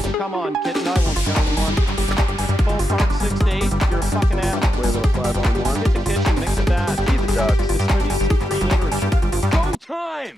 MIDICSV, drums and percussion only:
0, 0, Header, 1, 2, 480
1, 0, Start_track
1, 0, Tempo, 408163
1, 1124, Time_signature, 4, 2, 24, 8
1, 11466, End_track
2, 0, Start_track
2, 0, Title_t, "Drums"
2, 44, Note_on_c, 9, 42, 45
2, 162, Note_off_c, 9, 42, 0
2, 765, Note_on_c, 9, 38, 50
2, 882, Note_off_c, 9, 38, 0
2, 885, Note_on_c, 9, 38, 83
2, 1002, Note_off_c, 9, 38, 0
2, 1005, Note_on_c, 9, 38, 79
2, 1122, Note_off_c, 9, 38, 0
2, 1124, Note_on_c, 9, 36, 112
2, 1125, Note_on_c, 9, 42, 70
2, 1125, Note_on_c, 9, 49, 105
2, 1242, Note_off_c, 9, 36, 0
2, 1242, Note_off_c, 9, 42, 0
2, 1242, Note_off_c, 9, 49, 0
2, 1245, Note_on_c, 9, 42, 41
2, 1362, Note_off_c, 9, 42, 0
2, 1365, Note_on_c, 9, 46, 113
2, 1482, Note_off_c, 9, 46, 0
2, 1485, Note_on_c, 9, 42, 41
2, 1602, Note_off_c, 9, 42, 0
2, 1604, Note_on_c, 9, 36, 127
2, 1605, Note_on_c, 9, 39, 127
2, 1605, Note_on_c, 9, 42, 73
2, 1722, Note_off_c, 9, 36, 0
2, 1722, Note_off_c, 9, 39, 0
2, 1722, Note_off_c, 9, 42, 0
2, 1725, Note_on_c, 9, 42, 41
2, 1842, Note_off_c, 9, 42, 0
2, 1845, Note_on_c, 9, 46, 105
2, 1962, Note_off_c, 9, 46, 0
2, 1965, Note_on_c, 9, 42, 43
2, 2082, Note_off_c, 9, 42, 0
2, 2084, Note_on_c, 9, 36, 126
2, 2085, Note_on_c, 9, 42, 68
2, 2202, Note_off_c, 9, 36, 0
2, 2203, Note_off_c, 9, 42, 0
2, 2205, Note_on_c, 9, 39, 39
2, 2205, Note_on_c, 9, 42, 39
2, 2322, Note_off_c, 9, 39, 0
2, 2322, Note_off_c, 9, 42, 0
2, 2325, Note_on_c, 9, 46, 106
2, 2442, Note_off_c, 9, 46, 0
2, 2445, Note_on_c, 9, 42, 41
2, 2563, Note_off_c, 9, 42, 0
2, 2564, Note_on_c, 9, 36, 116
2, 2565, Note_on_c, 9, 39, 122
2, 2565, Note_on_c, 9, 42, 68
2, 2682, Note_off_c, 9, 36, 0
2, 2682, Note_off_c, 9, 39, 0
2, 2682, Note_off_c, 9, 42, 0
2, 2685, Note_on_c, 9, 42, 42
2, 2803, Note_off_c, 9, 42, 0
2, 2805, Note_on_c, 9, 46, 107
2, 2922, Note_off_c, 9, 46, 0
2, 2925, Note_on_c, 9, 42, 44
2, 3042, Note_off_c, 9, 42, 0
2, 3044, Note_on_c, 9, 36, 126
2, 3045, Note_on_c, 9, 42, 69
2, 3162, Note_off_c, 9, 36, 0
2, 3162, Note_off_c, 9, 42, 0
2, 3165, Note_on_c, 9, 42, 40
2, 3282, Note_off_c, 9, 42, 0
2, 3285, Note_on_c, 9, 46, 115
2, 3402, Note_off_c, 9, 46, 0
2, 3405, Note_on_c, 9, 42, 43
2, 3522, Note_off_c, 9, 42, 0
2, 3524, Note_on_c, 9, 36, 127
2, 3525, Note_on_c, 9, 39, 127
2, 3525, Note_on_c, 9, 42, 70
2, 3642, Note_off_c, 9, 36, 0
2, 3642, Note_off_c, 9, 39, 0
2, 3642, Note_off_c, 9, 42, 0
2, 3645, Note_on_c, 9, 42, 41
2, 3762, Note_off_c, 9, 42, 0
2, 3764, Note_on_c, 9, 46, 113
2, 3882, Note_off_c, 9, 46, 0
2, 3885, Note_on_c, 9, 42, 43
2, 4002, Note_off_c, 9, 42, 0
2, 4004, Note_on_c, 9, 36, 123
2, 4005, Note_on_c, 9, 42, 66
2, 4122, Note_off_c, 9, 36, 0
2, 4122, Note_off_c, 9, 42, 0
2, 4125, Note_on_c, 9, 42, 41
2, 4242, Note_off_c, 9, 42, 0
2, 4245, Note_on_c, 9, 46, 109
2, 4362, Note_off_c, 9, 46, 0
2, 4365, Note_on_c, 9, 42, 42
2, 4483, Note_off_c, 9, 42, 0
2, 4484, Note_on_c, 9, 36, 122
2, 4485, Note_on_c, 9, 39, 127
2, 4485, Note_on_c, 9, 42, 67
2, 4602, Note_off_c, 9, 36, 0
2, 4603, Note_off_c, 9, 39, 0
2, 4603, Note_off_c, 9, 42, 0
2, 4605, Note_on_c, 9, 42, 41
2, 4722, Note_off_c, 9, 42, 0
2, 4725, Note_on_c, 9, 46, 118
2, 4842, Note_off_c, 9, 46, 0
2, 4845, Note_on_c, 9, 42, 41
2, 4962, Note_off_c, 9, 42, 0
2, 4964, Note_on_c, 9, 36, 125
2, 4965, Note_on_c, 9, 42, 63
2, 5082, Note_off_c, 9, 36, 0
2, 5082, Note_off_c, 9, 42, 0
2, 5085, Note_on_c, 9, 42, 40
2, 5203, Note_off_c, 9, 42, 0
2, 5205, Note_on_c, 9, 46, 117
2, 5322, Note_off_c, 9, 46, 0
2, 5325, Note_on_c, 9, 42, 39
2, 5443, Note_off_c, 9, 42, 0
2, 5444, Note_on_c, 9, 36, 127
2, 5445, Note_on_c, 9, 39, 125
2, 5445, Note_on_c, 9, 42, 68
2, 5562, Note_off_c, 9, 36, 0
2, 5562, Note_off_c, 9, 39, 0
2, 5562, Note_off_c, 9, 42, 0
2, 5565, Note_on_c, 9, 42, 41
2, 5682, Note_off_c, 9, 42, 0
2, 5685, Note_on_c, 9, 46, 113
2, 5802, Note_off_c, 9, 46, 0
2, 5805, Note_on_c, 9, 42, 42
2, 5922, Note_off_c, 9, 42, 0
2, 5924, Note_on_c, 9, 36, 125
2, 5925, Note_on_c, 9, 42, 63
2, 6042, Note_off_c, 9, 36, 0
2, 6042, Note_off_c, 9, 42, 0
2, 6045, Note_on_c, 9, 39, 39
2, 6045, Note_on_c, 9, 42, 38
2, 6162, Note_off_c, 9, 39, 0
2, 6162, Note_off_c, 9, 42, 0
2, 6164, Note_on_c, 9, 46, 108
2, 6282, Note_off_c, 9, 46, 0
2, 6285, Note_on_c, 9, 42, 40
2, 6402, Note_off_c, 9, 42, 0
2, 6404, Note_on_c, 9, 36, 125
2, 6405, Note_on_c, 9, 39, 124
2, 6405, Note_on_c, 9, 42, 64
2, 6522, Note_off_c, 9, 36, 0
2, 6522, Note_off_c, 9, 39, 0
2, 6522, Note_off_c, 9, 42, 0
2, 6525, Note_on_c, 9, 42, 38
2, 6642, Note_off_c, 9, 42, 0
2, 6644, Note_on_c, 9, 46, 120
2, 6762, Note_off_c, 9, 46, 0
2, 6764, Note_on_c, 9, 42, 39
2, 6882, Note_off_c, 9, 42, 0
2, 6884, Note_on_c, 9, 36, 123
2, 6884, Note_on_c, 9, 42, 63
2, 7002, Note_off_c, 9, 36, 0
2, 7002, Note_off_c, 9, 42, 0
2, 7004, Note_on_c, 9, 42, 39
2, 7122, Note_off_c, 9, 42, 0
2, 7125, Note_on_c, 9, 46, 118
2, 7242, Note_off_c, 9, 46, 0
2, 7245, Note_on_c, 9, 42, 37
2, 7362, Note_off_c, 9, 42, 0
2, 7364, Note_on_c, 9, 36, 127
2, 7365, Note_on_c, 9, 39, 124
2, 7365, Note_on_c, 9, 42, 69
2, 7482, Note_off_c, 9, 36, 0
2, 7482, Note_off_c, 9, 39, 0
2, 7482, Note_off_c, 9, 42, 0
2, 7485, Note_on_c, 9, 39, 38
2, 7485, Note_on_c, 9, 46, 65
2, 7602, Note_off_c, 9, 39, 0
2, 7602, Note_off_c, 9, 46, 0
2, 7604, Note_on_c, 9, 46, 113
2, 7722, Note_off_c, 9, 46, 0
2, 7725, Note_on_c, 9, 42, 40
2, 7842, Note_off_c, 9, 42, 0
2, 7844, Note_on_c, 9, 36, 123
2, 7845, Note_on_c, 9, 42, 63
2, 7962, Note_off_c, 9, 36, 0
2, 7962, Note_off_c, 9, 42, 0
2, 7964, Note_on_c, 9, 42, 37
2, 8082, Note_off_c, 9, 42, 0
2, 8084, Note_on_c, 9, 46, 104
2, 8202, Note_off_c, 9, 46, 0
2, 8204, Note_on_c, 9, 42, 36
2, 8322, Note_off_c, 9, 42, 0
2, 8324, Note_on_c, 9, 36, 119
2, 8324, Note_on_c, 9, 39, 125
2, 8324, Note_on_c, 9, 42, 66
2, 8442, Note_off_c, 9, 36, 0
2, 8442, Note_off_c, 9, 39, 0
2, 8442, Note_off_c, 9, 42, 0
2, 8444, Note_on_c, 9, 42, 40
2, 8562, Note_off_c, 9, 42, 0
2, 8564, Note_on_c, 9, 46, 114
2, 8682, Note_off_c, 9, 46, 0
2, 8685, Note_on_c, 9, 42, 38
2, 8802, Note_off_c, 9, 42, 0
2, 8804, Note_on_c, 9, 36, 116
2, 8805, Note_on_c, 9, 42, 63
2, 8922, Note_off_c, 9, 36, 0
2, 8922, Note_off_c, 9, 42, 0
2, 8924, Note_on_c, 9, 42, 37
2, 9042, Note_off_c, 9, 42, 0
2, 9044, Note_on_c, 9, 46, 112
2, 9162, Note_off_c, 9, 46, 0
2, 9165, Note_on_c, 9, 42, 39
2, 9282, Note_off_c, 9, 42, 0
2, 9284, Note_on_c, 9, 36, 127
2, 9285, Note_on_c, 9, 39, 124
2, 9285, Note_on_c, 9, 42, 69
2, 9402, Note_off_c, 9, 36, 0
2, 9402, Note_off_c, 9, 39, 0
2, 9402, Note_off_c, 9, 42, 0
2, 9405, Note_on_c, 9, 42, 41
2, 9522, Note_off_c, 9, 42, 0
2, 9525, Note_on_c, 9, 46, 111
2, 9642, Note_off_c, 9, 46, 0
2, 9645, Note_on_c, 9, 42, 39
2, 9763, Note_off_c, 9, 42, 0
2, 9764, Note_on_c, 9, 36, 127
2, 9765, Note_on_c, 9, 42, 65
2, 9882, Note_off_c, 9, 36, 0
2, 9882, Note_off_c, 9, 42, 0
2, 9885, Note_on_c, 9, 39, 35
2, 9885, Note_on_c, 9, 42, 36
2, 10002, Note_off_c, 9, 39, 0
2, 10002, Note_off_c, 9, 42, 0
2, 10005, Note_on_c, 9, 46, 108
2, 10122, Note_off_c, 9, 46, 0
2, 10125, Note_on_c, 9, 42, 38
2, 10242, Note_off_c, 9, 42, 0
2, 10244, Note_on_c, 9, 36, 120
2, 10245, Note_on_c, 9, 39, 112
2, 10245, Note_on_c, 9, 42, 65
2, 10362, Note_off_c, 9, 36, 0
2, 10362, Note_off_c, 9, 39, 0
2, 10362, Note_off_c, 9, 42, 0
2, 10365, Note_on_c, 9, 42, 38
2, 10483, Note_off_c, 9, 42, 0
2, 10485, Note_on_c, 9, 46, 113
2, 10603, Note_off_c, 9, 46, 0
2, 10605, Note_on_c, 9, 42, 40
2, 10722, Note_off_c, 9, 42, 0
2, 10724, Note_on_c, 9, 36, 109
2, 10725, Note_on_c, 9, 42, 68
2, 10842, Note_off_c, 9, 36, 0
2, 10842, Note_off_c, 9, 42, 0
2, 10845, Note_on_c, 9, 42, 40
2, 10962, Note_off_c, 9, 42, 0
2, 10965, Note_on_c, 9, 46, 109
2, 11083, Note_off_c, 9, 46, 0
2, 11085, Note_on_c, 9, 42, 39
2, 11203, Note_off_c, 9, 42, 0
2, 11204, Note_on_c, 9, 36, 127
2, 11205, Note_on_c, 9, 39, 122
2, 11205, Note_on_c, 9, 42, 69
2, 11322, Note_off_c, 9, 36, 0
2, 11322, Note_off_c, 9, 39, 0
2, 11322, Note_off_c, 9, 42, 0
2, 11325, Note_on_c, 9, 42, 39
2, 11442, Note_off_c, 9, 42, 0
2, 11466, End_track
0, 0, End_of_file